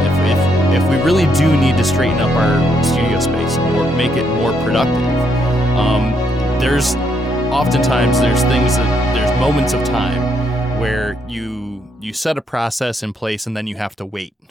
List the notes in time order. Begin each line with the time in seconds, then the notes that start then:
Already playing: F#1 F#2 C#3 B3 C#4 D#4 E4 F#4 B4 C#5
0.00 C#4 D#4 D#5
0.28 B3 D#4 F#4 C#5
0.56 C#4 D#4 E4 F#4 D#5
0.86 F#1 F#2 B3 D#4 F#4 C#5
1.15 C#4 D#4 F#4 D#5
1.45 B3 C#4 D#4 F#4 C#5
1.74 C#4 D#4 F#4 D#5
2.05 E1 E2 B3 G#4 C#5
2.35 C#4 B4 E5
2.68 B3 E4 G#4 C#5
3.02 C#4 F#4 G#4 B4 E5
3.34 E1 E2 B3 E4 G#4 C#5
3.67 C#4 G#4 B4 E5
3.99 B3 C#4 E4 C#5
4.04 G#4
4.35 C#4 G#4 B4 E5
4.69 B1 B2 B3 F#4 C#5
5.04 C#4 D#4 D#5
5.41 B3 D#4 F#4 C#5
5.77 C#4 D#4 E4 F#4 D#5
6.12 B1 B2 B3 D#4 F#4 C#5
6.49 C#4 D#4 F#4 D#5
6.86 B3 C#4 D#4 F#4 C#5
7.23 C#4 D#4 F#4 D#5
7.59 B1 B2 C#4 F#4 D#5
7.66 B2 B3
7.72 C#4
7.80 D#4
7.87 F#4
7.94 D#5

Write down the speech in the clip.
If if if we really do need to straighten up our studio space and more make it more productive, um, there's oftentimes there's things that there's moments of time where you you set a process in place and then you have to wait.